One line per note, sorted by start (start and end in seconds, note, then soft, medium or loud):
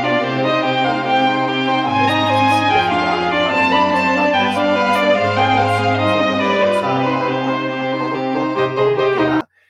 0.00 0.24 B2 soft
0.00 0.23 D4 soft
0.00 0.22 F4 soft
0.04 0.25 D5 medium
0.23 1.88 C3 medium
0.23 0.46 C4 soft
0.23 0.46 G4 soft
0.23 0.44 C5 medium
0.44 0.66 D#4 soft
0.44 0.65 C5 soft
0.44 0.63 D#5 medium
0.63 0.87 C4 soft
0.63 0.85 G4 soft
0.63 0.86 G5 medium
0.84 1.05 D#4 soft
0.84 1.05 C5 soft
0.84 1.05 F5 medium
1.05 1.29 C4 soft
1.05 1.28 G4 soft
1.05 1.46 G5 medium
1.27 1.49 D#4 soft
1.27 1.49 C5 soft
1.47 1.69 C4 soft
1.47 1.69 G4 medium
1.47 1.87 G5 medium
1.67 1.88 D#4 soft
1.67 1.88 C5 soft
1.87 2.69 G#2 medium
1.87 2.10 C4 soft
1.87 2.10 C5 soft
1.87 2.09 G#5 medium
2.08 2.30 D#4 soft
2.08 2.31 D#5 soft
2.08 2.29 A#5 medium
2.29 2.52 C4 soft
2.29 2.53 C5 soft
2.29 2.71 G#5 medium
2.50 2.69 D#4 soft
2.50 2.69 D#5 medium
2.70 3.50 F2 medium
2.70 2.93 F4 soft
2.70 2.91 G#4 soft
2.70 2.90 G5 medium
2.90 3.13 D4 soft
2.90 3.13 F4 medium
2.90 3.31 F5 medium
3.11 3.34 F4 soft
3.11 3.33 G#4 soft
3.31 3.52 D4 soft
3.31 3.52 F4 medium
3.31 3.50 D5 medium
3.51 4.32 F#2 medium
3.51 3.76 C4 medium
3.51 3.74 C5 medium
3.51 3.74 A5 medium
3.72 3.96 D4 soft
3.72 3.95 D5 soft
3.72 3.92 B5 medium
3.92 4.17 C4 soft
3.92 4.16 C5 soft
3.92 4.33 A5 medium
4.15 4.35 D4 soft
4.15 4.35 D5 soft
4.34 5.18 G2 medium
4.34 4.58 B3 medium
4.34 4.58 B4 soft
4.34 4.42 G5 medium
4.55 4.78 D4 soft
4.55 4.77 D5 medium
4.55 4.97 F5 medium
4.75 4.96 B3 soft
4.75 4.98 B4 soft
4.95 5.15 D4 medium
4.95 5.17 D5 medium
4.95 5.16 D5 soft
5.16 6.00 G#2 medium
5.16 5.38 G#3 medium
5.16 5.39 C5 medium
5.16 5.38 F5 medium
5.37 5.58 C4 soft
5.37 5.60 G#4 soft
5.37 5.59 G5 medium
5.57 5.80 G#3 soft
5.57 5.79 C5 soft
5.57 5.90 F5 medium
5.78 5.99 C4 soft
5.78 5.98 G#4 soft
5.91 5.99 F5 medium
5.98 6.83 G2 medium
5.98 6.23 D#4 soft
5.98 6.21 C5 soft
5.98 6.42 D#5 medium
6.20 6.42 C4 soft
6.20 6.40 D#5 soft
6.40 6.65 G4 soft
6.40 6.63 B4 soft
6.40 6.65 D5 medium
6.62 6.85 F4 soft
6.62 6.84 B4 medium
6.62 6.83 D5 soft
6.84 8.34 C3 soft
6.84 7.08 C4 soft
6.84 7.07 G4 soft
6.84 7.31 B4 medium
7.05 7.30 D#4 soft
7.05 7.29 C5 soft
7.27 7.51 C4 soft
7.27 7.49 G4 soft
7.27 8.15 C5 soft
7.48 7.71 D#4 soft
7.48 7.69 C5 soft
7.70 7.95 C4 soft
7.70 7.94 G4 soft
7.92 8.16 D#4 soft
7.92 8.16 C5 soft
8.14 8.37 C4 soft
8.14 8.37 G4 soft
8.35 8.55 D#4 soft
8.35 8.55 C5 soft
8.55 8.65 C3 medium
8.55 8.63 G4 medium
8.55 8.64 C5 soft
8.55 8.65 D#5 soft
8.76 8.86 C3 soft
8.76 8.98 G#4 medium
8.76 8.84 C5 soft
8.76 8.85 D#5 soft
8.98 9.06 C3 medium
8.98 9.20 G4 medium
8.98 9.06 C5 soft
8.98 9.07 D#5 soft
9.18 9.28 C3 medium
9.18 9.41 D#4 medium
9.18 9.26 C5 soft
9.18 9.27 D#5 soft